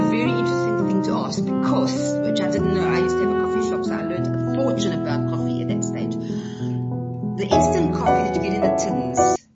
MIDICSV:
0, 0, Header, 1, 3, 480
1, 0, Start_track
1, 0, Tempo, 1132075
1, 584, Tempo, 1212121
1, 1063, Time_signature, 4, 2, 24, 8
1, 1064, Tempo, 1271186
1, 1544, Tempo, 1214575
1, 2984, Tempo, 1111111
1, 3785, End_track
2, 0, Start_track
2, 0, Title_t, "Alto saxophone"
2, 0, Program_c, 0, 65
2, 0, Note_on_c, 0, 63, 56
2, 113, Note_on_c, 0, 65, 53
2, 119, Note_off_c, 0, 63, 0
2, 349, Note_on_c, 0, 63, 49
2, 356, Note_off_c, 0, 65, 0
2, 503, Note_off_c, 0, 63, 0
2, 589, Note_on_c, 0, 60, 50
2, 819, Note_on_c, 0, 62, 51
2, 824, Note_off_c, 0, 60, 0
2, 1065, Note_on_c, 0, 66, 57
2, 1070, Note_off_c, 0, 62, 0
2, 1545, Note_on_c, 0, 64, 42
2, 1551, Note_off_c, 0, 66, 0
2, 2503, Note_off_c, 0, 64, 0
2, 3785, End_track
3, 0, Start_track
3, 0, Title_t, "Grand piano"
3, 0, Program_c, 1, 0
3, 0, Control_c, 1, 64, 127
3, 0, Note_on_c, 1, 41, 40
3, 0, Note_on_c, 1, 48, 36
3, 0, Note_on_c, 1, 55, 35
3, 0, Note_on_c, 1, 57, 36
3, 0, Note_on_c, 1, 60, 37
3, 52, Note_off_c, 1, 60, 0
3, 84, Note_off_c, 1, 41, 0
3, 97, Note_off_c, 1, 48, 0
3, 97, Note_on_c, 1, 48, 34
3, 172, Note_off_c, 1, 57, 0
3, 216, Note_on_c, 1, 60, 30
3, 291, Note_off_c, 1, 48, 0
3, 338, Note_off_c, 1, 55, 0
3, 338, Note_on_c, 1, 55, 36
3, 412, Note_off_c, 1, 60, 0
3, 461, Note_on_c, 1, 57, 27
3, 533, Note_off_c, 1, 55, 0
3, 581, Note_on_c, 1, 55, 30
3, 583, Note_off_c, 1, 57, 0
3, 696, Note_on_c, 1, 48, 28
3, 768, Note_off_c, 1, 55, 0
3, 812, Note_on_c, 1, 60, 31
3, 887, Note_off_c, 1, 48, 0
3, 933, Note_on_c, 1, 57, 28
3, 1011, Note_off_c, 1, 60, 0
3, 1057, Note_on_c, 1, 40, 35
3, 1061, Note_off_c, 1, 57, 0
3, 1070, Control_c, 1, 64, 0
3, 1150, Control_c, 1, 64, 127
3, 1180, Note_on_c, 1, 59, 29
3, 1303, Note_on_c, 1, 56, 30
3, 1376, Note_off_c, 1, 59, 0
3, 1423, Note_on_c, 1, 57, 26
3, 1495, Note_off_c, 1, 56, 0
3, 1542, Note_off_c, 1, 57, 0
3, 1543, Note_on_c, 1, 56, 26
3, 1665, Note_on_c, 1, 47, 28
3, 1737, Note_off_c, 1, 56, 0
3, 1786, Note_on_c, 1, 59, 25
3, 1858, Note_off_c, 1, 47, 0
3, 1905, Note_on_c, 1, 56, 26
3, 1978, Note_off_c, 1, 59, 0
3, 2007, Note_off_c, 1, 40, 0
3, 2026, Note_on_c, 1, 47, 24
3, 2097, Note_off_c, 1, 56, 0
3, 2150, Note_on_c, 1, 59, 27
3, 2217, Note_off_c, 1, 47, 0
3, 2267, Note_on_c, 1, 56, 30
3, 2338, Note_off_c, 1, 59, 0
3, 2390, Note_on_c, 1, 57, 23
3, 2456, Note_off_c, 1, 56, 0
3, 2506, Note_off_c, 1, 57, 0
3, 2506, Note_on_c, 1, 56, 24
3, 2626, Note_on_c, 1, 47, 28
3, 2698, Note_off_c, 1, 56, 0
3, 2751, Note_on_c, 1, 59, 29
3, 2821, Note_off_c, 1, 47, 0
3, 2874, Note_on_c, 1, 56, 26
3, 2939, Note_off_c, 1, 59, 0
3, 2986, Note_off_c, 1, 56, 0
3, 2988, Note_on_c, 1, 80, 70
3, 2990, Control_c, 1, 64, 0
3, 2992, Note_on_c, 1, 40, 48
3, 2992, Note_on_c, 1, 68, 54
3, 2992, Note_on_c, 1, 73, 50
3, 2992, Note_on_c, 1, 76, 55
3, 3076, Control_c, 1, 64, 127
3, 3109, Note_on_c, 1, 54, 37
3, 3214, Note_off_c, 1, 68, 0
3, 3214, Note_off_c, 1, 73, 0
3, 3215, Note_off_c, 1, 76, 0
3, 3226, Note_on_c, 1, 78, 71
3, 3229, Note_off_c, 1, 80, 0
3, 3229, Note_on_c, 1, 61, 39
3, 3229, Note_on_c, 1, 74, 50
3, 3231, Note_on_c, 1, 66, 54
3, 3232, Note_on_c, 1, 71, 51
3, 3301, Note_off_c, 1, 54, 0
3, 3351, Note_on_c, 1, 64, 37
3, 3420, Note_off_c, 1, 61, 0
3, 3451, Note_off_c, 1, 74, 0
3, 3452, Note_off_c, 1, 66, 0
3, 3453, Note_off_c, 1, 71, 0
3, 3465, Note_on_c, 1, 76, 62
3, 3466, Note_off_c, 1, 78, 0
3, 3471, Note_on_c, 1, 61, 37
3, 3471, Note_on_c, 1, 69, 44
3, 3472, Note_on_c, 1, 73, 52
3, 3540, Note_off_c, 1, 64, 0
3, 3590, Note_on_c, 1, 59, 37
3, 3659, Note_off_c, 1, 61, 0
3, 3690, Note_off_c, 1, 69, 0
3, 3691, Note_off_c, 1, 73, 0
3, 3704, Note_off_c, 1, 76, 0
3, 3705, Note_on_c, 1, 78, 68
3, 3708, Note_on_c, 1, 71, 51
3, 3709, Note_on_c, 1, 64, 41
3, 3709, Note_on_c, 1, 66, 52
3, 3710, Note_on_c, 1, 74, 56
3, 3777, Note_off_c, 1, 59, 0
3, 3785, Note_off_c, 1, 40, 0
3, 3785, Note_off_c, 1, 64, 0
3, 3785, Note_off_c, 1, 66, 0
3, 3785, Note_off_c, 1, 71, 0
3, 3785, Note_off_c, 1, 74, 0
3, 3785, Note_off_c, 1, 78, 0
3, 3785, End_track
0, 0, End_of_file